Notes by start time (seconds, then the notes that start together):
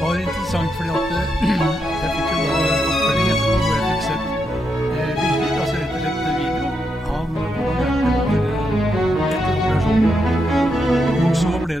Already playing: F1 F2 C#5
0.03 C#6
0.26 C#4 B4 B5
0.48 F#1 F#2 B4 A5
0.72 A4
0.93 E4 C#5
1.16 C#2
1.60 E4 C#5 F#5
1.81 C#2 C#3 E3 C#5 E5 G#5
1.93 G#3
2.04 C#4
2.15 E4
2.26 C#4 C#6
2.37 G#3
2.49 E3 E6
2.60 G#3
2.70 C#4
2.81 E4
2.93 C#4 D#6
3.03 G#3
3.14 A1 A2 F#3 C#5 C#6
3.26 A3
3.36 C#4
3.48 E4
3.59 C#4 B5
3.70 A3
3.80 F#3 F#5 A5
3.92 A3
4.03 C#4 E5
4.14 E4
4.25 C#4 C#5
4.36 A3
4.47 B1 B2 D#4 A4 B4
4.69 C#5
4.93 D#5
5.16 C#2 C#3 E4 G#4 E5 G#5
5.41 F#5
5.53 A4
5.66 E5
5.90 B1 B2 E4 B4 F#5
6.63 D#4 B4
7.35 G#1 G#3
7.58 B1 B3
7.81 C#2 C#4
8.04 B1 B3
8.26 G#1 G#3
8.48 A1 A3
8.70 G#1 G#3
8.93 F#1 F#3 F#4
9.15 D#2 D#3 D#4
9.37 F#1 F#3 F#4
9.59 F#1 F#3 F#4
9.81 A1 A3
10.03 E2 G#3 E4 G#4 B4
10.26 B3
10.48 C#4
10.70 C#2 B3 A4 E5
11.07 A3
11.17 E3
11.41 B1 F#3 D#4 F#4 B4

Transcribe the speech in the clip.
var interessant, fordi at eh, jeg fikk jo da oppfølging etterpå hvor jeg fikk sett eh, bilder, altså rett og slett video, av hvordan hjertet var eh, etter operasjonen. Og så ble